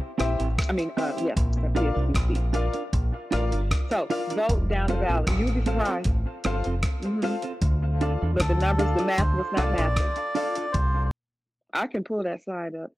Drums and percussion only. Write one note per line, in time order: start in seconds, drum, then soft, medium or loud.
0.20 cross-stick medium
0.20 closed hi-hat medium
0.40 closed hi-hat soft
0.58 kick loud
0.58 cross-stick loud
0.58 closed hi-hat medium
0.79 closed hi-hat soft
0.98 open hi-hat medium
1.18 closed hi-hat medium
1.37 kick loud
1.37 closed hi-hat medium
1.76 closed hi-hat medium
2.14 kick loud
2.14 cross-stick loud
2.14 closed hi-hat medium
2.35 closed hi-hat soft
2.54 closed hi-hat medium
2.74 closed hi-hat soft
2.93 kick loud
2.93 closed hi-hat medium
3.32 cross-stick medium
3.32 closed hi-hat medium
3.52 closed hi-hat medium
3.71 kick loud
3.71 cross-stick loud
3.71 closed hi-hat medium
3.91 closed hi-hat soft
4.10 open hi-hat medium
4.30 closed hi-hat medium
4.49 kick loud
4.49 closed hi-hat medium
4.88 closed hi-hat medium
5.27 kick medium
5.27 cross-stick loud
5.27 closed hi-hat medium
5.47 closed hi-hat medium
5.66 closed hi-hat medium
5.85 closed hi-hat soft
6.04 kick loud
6.04 closed hi-hat medium
6.44 cross-stick medium
6.44 closed hi-hat medium
6.64 closed hi-hat soft
6.83 kick loud
6.83 cross-stick loud
6.83 closed hi-hat medium
7.03 closed hi-hat soft
7.22 open hi-hat medium
7.42 closed hi-hat medium
7.62 kick loud
7.62 closed hi-hat medium
8.01 closed hi-hat soft
8.40 kick loud
8.40 cross-stick loud
8.40 closed hi-hat medium
8.60 closed hi-hat soft
8.79 closed hi-hat medium
8.99 closed hi-hat medium
9.18 kick loud
9.18 closed hi-hat medium
9.57 cross-stick medium
9.57 closed hi-hat medium
9.78 closed hi-hat medium
9.96 kick loud
9.96 cross-stick loud
9.96 closed hi-hat medium
10.16 closed hi-hat soft
10.35 open hi-hat medium
10.55 closed hi-hat medium
10.74 kick loud
10.74 closed hi-hat medium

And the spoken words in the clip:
I mean, uh, yes, that PSC seat. So vote down the ballot. You would be surprised. Mm-hmm. But the numbers, the math was not mathing. I can pull that slide up.